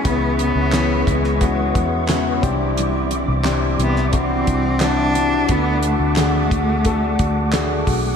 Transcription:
0.04 fingered electric bass C#2, grand piano C#3 B3 C#4 E4 G#4, steel-string acoustic guitar C#3 E3 G#3 B3 E4, cello B3, tonewheel organ B4 E5 C#6, kick, closed hi-hat
0.39 steel-string acoustic guitar G#3 B3 E4, cello B3, closed hi-hat
0.55 fingered electric bass C#2
0.72 steel-string acoustic guitar C#3 E3 G#3 B3 E4, grand piano B3 C#4 E4 G#4, snare, clap, closed hi-hat
1.07 fingered electric bass C#2, cello G#3, steel-string acoustic guitar G#3 B3 E4, kick, closed hi-hat
1.24 snare
1.41 steel-string acoustic guitar E3 G#3 B3 E4, grand piano B3 C#4 E4 F#4, kick, closed hi-hat
1.75 fingered electric bass E2, steel-string acoustic guitar G#3 B3 E4, kick, closed hi-hat
2.08 steel-string acoustic guitar C#3 E3 G#3 B3 E4, grand piano B3 C#4 E4 F#4, snare, clap, closed hi-hat
2.42 fingered electric bass C2, grand piano C3 C4 D4 E4 G4, steel-string acoustic guitar D4 E4, tonewheel organ D5 E5 D6, kick, closed hi-hat
2.77 steel-string acoustic guitar C3 E3 G3 D4 E4, closed hi-hat
3.11 steel-string acoustic guitar G3 D4 E4, closed hi-hat
3.28 fingered electric bass C2
3.44 steel-string acoustic guitar C3 E3 G3 D4 E4, grand piano C4 D4 E4 G4, snare, clap, closed hi-hat
3.79 fingered electric bass C2, steel-string acoustic guitar G3 D4 E4, cello B3, closed hi-hat
3.96 snare
4.12 steel-string acoustic guitar E3 G3 D4 E4, grand piano C4 D4 E4 F#4, cello C4, kick, closed hi-hat
4.47 fingered electric bass C2, steel-string acoustic guitar G3 D4 E4, kick, closed hi-hat
4.80 steel-string acoustic guitar C3 E3 G3 D4 E4, grand piano C4 D4 E4 F#4, cello D4, snare, clap, closed hi-hat
5.15 steel-string acoustic guitar G3 D4 E4, closed hi-hat
5.49 fingered electric bass D2, steel-string acoustic guitar D3 A3 D4 F#4, grand piano D3 A3 D4 F#4 A4, tonewheel organ A3 F#5, cello B3, kick, closed hi-hat
5.83 steel-string acoustic guitar A3 D4 F#4, cello A3, closed hi-hat
5.99 fingered electric bass D2
6.16 steel-string acoustic guitar D3 A3 D4 F#4, grand piano A3 D4 F#4 G#4, snare, clap, closed hi-hat
6.51 fingered electric bass D2, steel-string acoustic guitar A3 D4 F#4, kick, closed hi-hat
6.85 steel-string acoustic guitar D3 A3 D4 F#4, grand piano A3 D4 F#4 A4, kick, closed hi-hat
7.19 fingered electric bass D2, steel-string acoustic guitar A3 D4 F#4, kick, closed hi-hat
7.53 steel-string acoustic guitar D3 A3 D4 F#4, grand piano A3 D4 F#4 G#4, snare, clap, closed hi-hat
7.87 fingered electric bass B1, steel-string acoustic guitar A3 D4 F#4, kick, open hi-hat

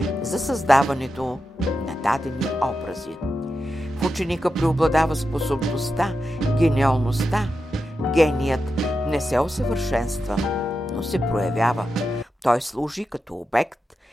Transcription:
Already playing: grand piano G3
0.00 upright bass E2, grand piano A3 D4, brush sweep, snare
0.07 grand piano F#4 D5
0.81 snare, hi-hat pedal
1.35 muted upright bass stroke
1.58 upright bass D#2, grand piano G3 C4 C#4, brush sweep, snare
1.63 grand piano F4 C5
1.67 grand piano D#4
2.41 snare, hi-hat pedal
2.45 grand piano G4 D#5
2.97 muted upright bass stroke
3.21 upright bass D2, grand piano A3 C4 F4 D5, brush sweep
4.02 snare, hi-hat pedal
4.28 upright bass F2
4.55 upright bass C2, snare
4.80 upright bass A1, grand piano C4, brush sweep
4.86 grand piano F4 C5
5.41 grand piano D#4 C5
5.61 upright bass A#1, snare, hi-hat pedal
5.67 grand piano F4 D5
6.38 upright bass A1, grand piano B3 C4, brush sweep, snare
6.45 grand piano D#4 G4 D#5
6.49 grand piano G4
7.20 snare, hi-hat pedal
7.47 upright bass D#2
7.73 upright bass A2, snare
7.99 upright bass D2, grand piano A3 C4 D#4 F#4 A4, brush sweep
8.04 grand piano F#5
8.78 snare, hi-hat pedal
8.82 grand piano F#4 D#5
9.57 upright bass G1, brush sweep
9.63 grand piano F4 D5
10.37 upright bass D2, grand piano G3 A#3 D4 F4, snare, hi-hat pedal
10.43 grand piano A#4 G5
10.89 grand piano A#3 C4 D4
11.15 upright bass A#1, brush sweep
11.21 grand piano A4 F5
11.96 snare, hi-hat pedal
12.00 grand piano F4 D5

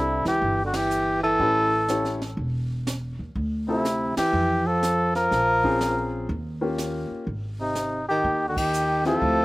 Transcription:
Already playing: upright bass C2, tenor saxophone C3, grand piano D4 E4 G4 A4, muted trumpet E4
0.25 upright bass C#2, tenor saxophone E3, muted trumpet G4, snare
0.42 upright bass G1, brush sweep, kick
0.64 tenor saxophone D3, muted trumpet F#4
0.74 tenor saxophone E3, muted trumpet G4, snare, ride
0.91 hi-hat pedal
1.23 tenor saxophone E3, muted trumpet A4
1.39 upright bass A1, grand piano C#4 E4 G4 B4, brush sweep, kick
1.88 grand piano C#4 E4 G4 C#5, snare, hi-hat pedal
2.05 snare
2.22 snare
2.37 upright bass E1, brush sweep, kick
2.87 snare, hi-hat pedal
3.19 upright bass D#2
3.35 upright bass D2, brush sweep, kick
3.68 tenor saxophone C3, grand piano C4 E4 F4 A4, muted trumpet E4
3.85 snare, hi-hat pedal
4.17 tenor saxophone E3, muted trumpet G4, muted upright bass stroke, snare, ride
4.33 upright bass F2, brush sweep
4.67 tenor saxophone F3, muted trumpet A4
4.83 snare, hi-hat pedal
5.15 tenor saxophone F3, muted trumpet A#4, snare
5.31 upright bass A#1, brush sweep, kick, snare
5.64 grand piano C4 C#4 F4 G#4, kick
5.81 snare, hi-hat pedal
6.29 upright bass D#2, brush sweep, kick
6.61 grand piano A#3 C#4 F4 G4
6.78 snare, hi-hat pedal
7.10 muted upright bass stroke
7.27 upright bass G#1, brush sweep, kick
7.60 tenor saxophone C3, muted trumpet D#4
7.75 snare, hi-hat pedal
8.09 tenor saxophone D#3, muted trumpet G4
8.24 upright bass D#2, brush sweep, kick
8.48 tenor saxophone D3, muted trumpet F#4
8.57 tenor saxophone D#3, muted trumpet G4, kick, ride
8.73 hi-hat pedal
9.05 tenor saxophone F3, grand piano C4 E4 F4 G4, muted trumpet A4, snare
9.21 upright bass D2, brush sweep, kick

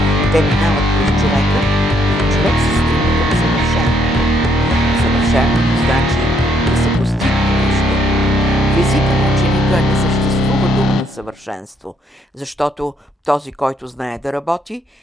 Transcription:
Already playing: fingered electric bass G1, distorted electric guitar G2 D3 G3
0.24 fingered electric bass G1, cajon bass, cajon slap
0.50 fingered electric bass G1, distorted electric guitar G2 D3 G3, cajon bass
0.79 fingered electric bass G1
1.07 fingered electric bass D1, cajon slap
1.33 fingered electric bass G1, distorted electric guitar G2 D3 G3
1.60 fingered electric bass G1, distorted electric guitar G2 D3, cajon bass
1.64 distorted electric guitar G3
1.90 fingered electric bass G1, cajon bass
2.20 fingered electric bass F1, cajon slap
2.45 fingered electric bass D#1, distorted electric guitar D#2 A#2 D#3, cajon bass, cajon slap
2.75 fingered electric bass D#1
3.03 fingered electric bass D#1
3.28 fingered electric bass A#1, distorted electric guitar D#2 A#2, cajon slap
3.32 distorted electric guitar D#3
3.57 fingered electric bass D#1, distorted electric guitar D#2 A#2 D#3
3.86 fingered electric bass D#1, cajon bass
4.15 fingered electric bass D#1, cajon bass
4.42 fingered electric bass D#1, cajon slap
4.70 fingered electric bass D#1, distorted electric guitar D#2 A#2 D#3, cajon bass, cajon slap
4.99 fingered electric bass D#1, cajon bass
5.26 fingered electric bass D#1
5.53 fingered electric bass A#1, distorted electric guitar D#2 A#2, cajon slap
5.58 distorted electric guitar D#3
5.82 fingered electric bass D#1, distorted electric guitar D#2 A#2 D#3
6.11 fingered electric bass D#1, cajon bass
6.38 fingered electric bass D#1, cajon bass
6.65 fingered electric bass D#1, cajon slap
6.94 fingered electric bass A#1, cajon bass
7.21 fingered electric bass C1, distorted electric guitar C2 G2
7.25 distorted electric guitar C3

